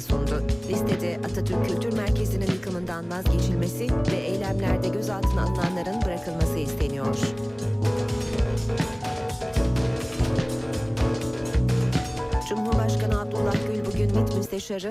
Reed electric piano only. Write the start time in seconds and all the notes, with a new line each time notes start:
Already playing: B2 B3 D4 E4 A4 C#5
0.09 A2 A3 B3 G#4 C#5
0.72 A2 A3 B3 G#4
0.76 C#5
1.51 A2 A3 B3 G#4
1.56 B4
1.62 C#5
3.25 B2 B3 D4 E4 A4
3.29 C#5
3.88 B2 B3 D4 E4 A4
3.92 C#5
3.99 D5
4.66 B2 B3 D4 E4 A4
4.70 C#5
5.23 B5
5.47 A5
5.63 G#5
5.87 F#5
6.02 D5
6.40 A2 A3 B3 G#4
6.44 C#5
7.03 A2 A3 B3 G#4
7.07 C#5
7.82 A2 A3 B3 G#4
7.86 B4
8.79 A5
9.02 F#5
9.42 E5
9.55 B2 B3 D4 E4 A4
9.60 C#5
10.19 B2 B3 D4 E4 A4
10.24 C5
10.30 C#5
10.99 B2 B3 D4 E4 A4 C#5
11.95 F#5
12.19 B5
12.34 A5
12.58 F#5
12.71 A2 A3 B3 G#4
12.75 C#5
13.34 A2 A3 B3 G#4
13.38 C#5
14.13 A2 A3 B3 G#4
14.18 C#5